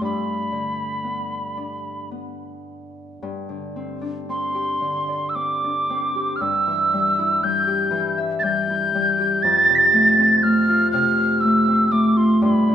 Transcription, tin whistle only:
0.04 2.09 B5 medium
4.30 5.31 C6 medium
5.29 5.37 E6 medium
5.35 6.37 D6 medium
6.36 6.42 F6 medium
6.41 7.45 E6 medium
7.43 8.19 G6 medium
8.39 9.44 G6 loud
8.39 8.45 A6 medium
9.43 9.77 A6 loud
9.75 10.09 A6 loud
9.75 9.79 B6 medium
10.09 10.44 A6 loud
10.43 10.91 F6 loud
10.92 11.42 F6 loud
11.40 11.93 E6 medium
11.92 12.18 D6 medium
12.17 12.43 C6 medium
12.43 12.74 B5 medium

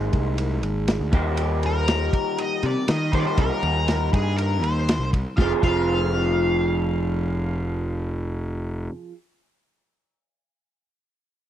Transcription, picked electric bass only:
0.13 0.63 C2 medium
0.63 0.98 G#1 medium
1.00 1.12 D2 medium
1.13 2.09 D#2 loud
2.63 2.75 C3 loud
2.89 3.11 D#3 medium
3.13 3.25 D#3 medium
3.38 3.50 C2 medium
3.63 4.09 D#2 medium
4.13 4.62 G2 medium
4.62 4.97 D#2 medium
4.99 5.23 C2 medium
5.38 5.52 F1 medium
5.63 8.87 F1 medium

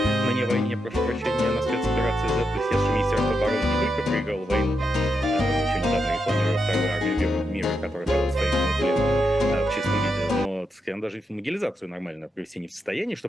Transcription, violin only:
0.00 0.46 D#5 medium
0.96 1.08 B4 medium
1.24 1.71 C5 medium
1.69 2.59 A4 medium
2.58 3.22 B4 medium
3.20 3.50 C5 medium
3.48 4.07 D5 medium
4.53 4.65 C5 medium
4.80 5.24 D#5 medium
5.23 5.41 F5 medium
5.40 5.84 G5 loud
5.84 6.30 F5 medium
6.29 6.56 D#5 medium
6.57 7.14 F#5 medium
8.10 8.21 C#5 loud
8.37 8.83 D#5 loud
8.82 9.71 C#5 loud
9.69 10.32 D5 loud
10.30 10.45 B4 medium

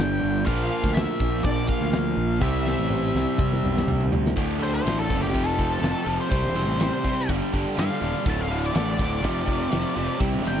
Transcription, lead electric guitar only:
0.00 0.50 G5 medium
0.46 0.94 F5 loud
0.94 1.44 E5 medium
1.44 1.68 D5 medium
1.68 2.42 F5 medium
2.42 4.08 E5 medium
4.63 4.74 C5 medium
4.75 4.98 C5 medium
4.99 5.22 A4 medium
5.22 5.46 G4 medium
5.46 6.17 A4 medium
6.21 6.79 C5 medium
6.83 7.29 C5 medium
7.80 8.26 F5 medium
8.30 8.40 A5 medium
8.41 8.63 F5 medium
8.66 8.76 D5 medium
8.77 10.18 D5 medium
10.48 10.60 G5 loud

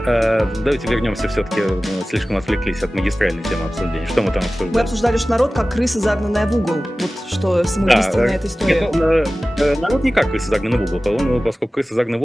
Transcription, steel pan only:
0.00 0.14 A4 loud
0.40 0.51 B4 medium
0.87 1.00 C#5 medium
1.19 1.32 E5 medium
1.51 1.64 C#5 medium
2.48 2.72 B4 loud
2.98 3.09 C#5 medium
3.45 3.58 D5 medium
3.77 3.90 E5 medium
4.27 4.38 E5 medium
5.06 5.30 A4 loud
5.56 5.67 B4 medium
6.03 6.16 C#5 medium
6.35 6.48 D5 medium
6.68 6.80 B4 medium
7.64 7.88 A4 loud
8.14 8.25 B4 medium
8.61 8.74 C#5 medium
8.93 9.06 E5 medium
9.43 9.54 E5 medium
10.22 10.46 A4 loud
10.72 10.83 B4 medium
11.19 11.32 C#5 medium

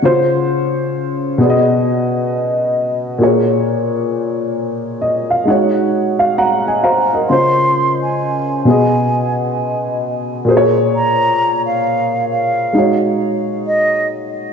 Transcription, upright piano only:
0.02 1.38 C#3 medium
0.02 1.39 C#4 medium
0.02 1.39 F4 medium
0.02 1.40 C5 medium
1.38 3.16 B2 medium
1.38 3.17 B3 medium
1.38 3.18 G#4 medium
1.43 1.48 D5 medium
1.50 3.22 D#5 medium
3.18 5.42 A#2 medium
3.18 5.43 A#3 medium
3.18 5.44 G#4 medium
3.23 5.45 C#5 medium
5.01 5.27 D#5 medium
5.30 5.47 F5 medium
5.45 7.24 G#3 medium
5.45 7.25 D#4 medium
5.45 7.26 F#4 medium
5.45 6.16 F#5 medium
5.50 6.38 C#5 medium
6.19 6.37 F5 medium
6.38 6.64 F5 medium
6.38 6.63 F#5 medium
6.38 6.64 A#5 medium
6.67 6.84 D#5 soft
6.67 6.84 G#5 medium
6.83 7.09 C5 medium
6.83 7.09 F5 medium
6.83 7.26 A#5 medium
7.14 7.56 A#4 soft
7.14 7.55 D#5 medium
7.30 8.66 C#3 medium
7.30 8.66 C#4 medium
7.30 8.67 F4 medium
7.30 8.67 C5 medium
8.65 10.43 B2 medium
8.65 10.44 B3 medium
8.65 10.45 G#4 medium
8.70 10.46 D#5 medium
10.45 12.69 A#2 medium
10.45 12.70 A#3 medium
10.45 12.71 G#4 medium
10.50 10.56 C5 medium
10.57 12.75 C#5 medium
12.73 14.52 G#3 medium
12.73 14.52 D#4 medium
12.73 14.52 F#4 medium
12.78 14.52 C#5 medium

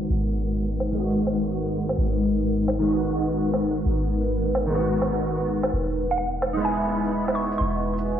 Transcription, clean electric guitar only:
0.00 0.89 D#3 medium
0.00 0.90 G#3 medium
0.00 0.92 B3 medium
0.00 0.93 F#4 medium
0.91 2.77 D#3 medium
0.91 2.78 G#3 medium
0.96 2.80 B3 medium
0.96 2.81 F#4 medium
2.79 4.65 D#3 medium
2.79 4.66 G#3 medium
2.84 4.67 B3 medium
2.84 4.68 F#4 medium
4.66 5.69 D#3 medium
4.66 5.70 G#3 medium
4.71 5.72 B3 medium
4.71 5.73 F#4 loud
6.53 8.19 G#3 medium
6.53 8.19 D#4 medium
6.59 8.19 B3 medium
6.59 8.19 E4 loud

